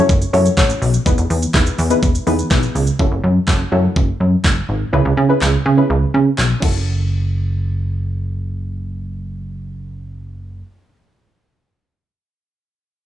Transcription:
Already playing: C#4 E4 F#4 A4 C#5
0.09 F#1, kick, shaker
0.22 closed hi-hat, shaker
0.33 F#2 C#4 E4 F#4 A4 C#5, open hi-hat, shaker
0.46 closed hi-hat, shaker
0.57 A1 C#4 E4 F#4 A4 C#5, kick, snare, clap, shaker
0.70 closed hi-hat, shaker
0.82 B1, open hi-hat, shaker
0.94 closed hi-hat, shaker
1.06 E1 B3 D#4 E4 G#4 B4, kick, shaker
1.18 E1, closed hi-hat, shaker
1.30 E2, open hi-hat, shaker
1.43 closed hi-hat, shaker
1.54 E1 B3 D#4 E4 G#4 B4, kick, snare, clap, shaker
1.67 closed hi-hat, shaker
1.78 E2, open hi-hat, shaker
1.90 B3 D#4 E4 G#4 B4, closed hi-hat, shaker
2.03 E1, kick, shaker
2.15 closed hi-hat, shaker
2.27 E2 B3 D#4 E4 G#4 B4, open hi-hat, shaker
2.39 closed hi-hat, shaker
2.51 B1 B3 D#4 E4 G#4 B4, kick, snare, clap, shaker
2.63 closed hi-hat, shaker
2.75 C#2, open hi-hat, shaker
2.87 closed hi-hat, shaker
2.99 F#1 C#4 E4 F#4 A4, kick
3.11 F#1
3.24 F#2
3.48 F#1 C#4 E4 F#4 A4, kick, snare, clap
3.72 F#2 C#4 E4 F#4 A4
3.96 F#1, kick
4.20 F#2
4.44 F#1, kick, snare, clap
4.69 G#1
4.93 C#2 C#4 E4 G#4 B4
5.05 C#2
5.17 C#3
5.29 C#4 E4 G#4 B4
5.42 C#2, snare, clap
5.66 C#3
5.77 C#4 E4 G#4 B4
5.90 C#2
6.14 C#3
6.38 B1, snare, clap
6.60 F#1 C#4 E4 F#4 A4, kick, crash

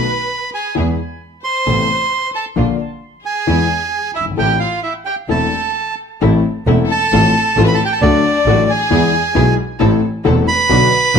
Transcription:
Already playing: B4 B5
0.54 G#4 G#5
0.75 E2 E3 G#3 B3 E4 G#4
1.44 C5 C6
1.66 A1 A2 C3 A3 B3 C4 E4 A4
2.35 A4 A5
2.56 A#1 A#2 D3 F3 A#3 D4 F4
3.25 G#4 G#5
3.47 E2 E3 G#3 B3 E4 G#4
4.15 G1 E4 E5
4.21 F#1
4.26 G1
4.31 G#1
4.37 A1 A2 E3 A3 C4 E4 G4 A4 G5
4.59 F4 F5
4.83 E4 E5
5.05 G4 G5
5.28 E1 E2 E3 A3 C4 E4 A4 A5
6.21 A1 A2 E3 A3 C4 E4 A4
6.66 E1 E2 E3 A3 C4 E4 A4
6.89 A4 A5
7.12 A1 A2 F3 A3 C4 F4 A4
7.57 A1 A2 F3 A3 C4 F4 A4
7.64 B4 B5
7.74 A4 A5
7.84 G4 G5
7.93 A4 A5
8.01 D2 D3 F#3 A3 D4 F#4 A4 D5
8.46 A1 A2 F#3 A3 D4 F#4 A4
8.70 G#4 G#5
8.90 E2 E3 G#3 B3 E4 G#4
9.35 B1 B2 E3 G#3 B3 E4 G#4
9.79 A1 A2 E3 A3 C4 E4 A4
10.25 E1 E2 E3 A3 C4 E4 A4
10.48 B4 B5
10.69 B1 B2 D3 F#3 B3 D4 F#4 B4
11.15 D3

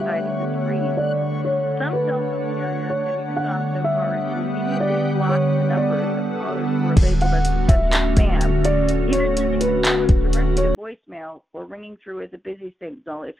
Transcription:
Already playing: D3 A3 D4 C#5 F#5
0.01 E5
0.97 D5
1.21 C#5
1.45 C#5
1.93 B4
2.90 C#5
3.13 D3 G3 B3 G4
3.36 F#5
3.84 E5
4.80 D5
5.05 A4
5.29 C#5
5.77 D5
6.97 D1 D3 A3 C#4 F#4, kick, closed hi-hat, crash
7.21 F#5, closed hi-hat
7.45 closed hi-hat
7.68 D1 E5, kick, closed hi-hat
7.93 clap, closed hi-hat
8.17 D1, kick, closed hi-hat
8.41 closed hi-hat
8.65 D5, closed hi-hat
8.89 closed hi-hat
9.12 C#5, closed hi-hat
9.37 closed hi-hat
9.61 B4, closed hi-hat
9.85 clap, closed hi-hat
10.09 D1, kick, closed hi-hat
10.33 closed hi-hat
10.57 C#5, closed hi-hat

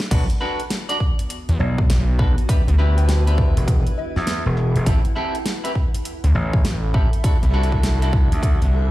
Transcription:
0.00 snare
0.11 B1 B3 D4 F#4 A4 B4, kick, closed hi-hat, crash
0.30 closed hi-hat
0.41 D4 F#4 A4 B4, snare
0.60 F#4, closed hi-hat
0.70 snare, closed hi-hat
0.89 D4 F#4 A4 D5, closed hi-hat
1.00 kick
1.19 B4, closed hi-hat
1.30 closed hi-hat
1.49 E2, closed hi-hat
1.60 B1 D5
1.78 kick
1.89 B1, snare, closed hi-hat
2.19 D4 F#4 A4 B4, kick
2.38 closed hi-hat
2.49 D4 E4 G4 B4, kick, closed hi-hat
2.68 D2, closed hi-hat
2.78 D4 E4 G4 B4, snare
2.97 G5, closed hi-hat
3.08 G5, snare, closed hi-hat
3.27 D4 E4 G4 B4, closed hi-hat
3.38 kick
3.57 E1 F#5, closed hi-hat
3.68 kick, closed hi-hat
3.87 closed hi-hat
3.98 E5
4.16 E2, snare
4.27 snare, closed hi-hat
4.46 E1
4.57 snare
4.76 E1, closed hi-hat
4.86 A1 C4 E4 G4 A4, kick, closed hi-hat
5.05 closed hi-hat
5.16 C4 E4 G4 A4, snare
5.35 closed hi-hat
5.41 E5 B5
5.46 snare, closed hi-hat
5.64 C4 E4 G4 B4, closed hi-hat
5.75 kick
5.94 closed hi-hat
6.05 closed hi-hat
6.24 D2, closed hi-hat
6.35 A1
6.53 kick
6.65 A1, snare, closed hi-hat
6.94 C4 E4 G4 A4, kick
7.13 closed hi-hat
7.24 D4 E4 F#4 A4, kick, closed hi-hat
7.43 C2, closed hi-hat
7.54 D4 E4 F#4 A4, snare
7.63 closed hi-hat
7.72 kick
7.83 snare, closed hi-hat
8.02 D4 E4 F#4 A4, closed hi-hat
8.13 kick
8.32 D2, closed hi-hat
8.43 kick, closed hi-hat
8.62 C2, closed hi-hat

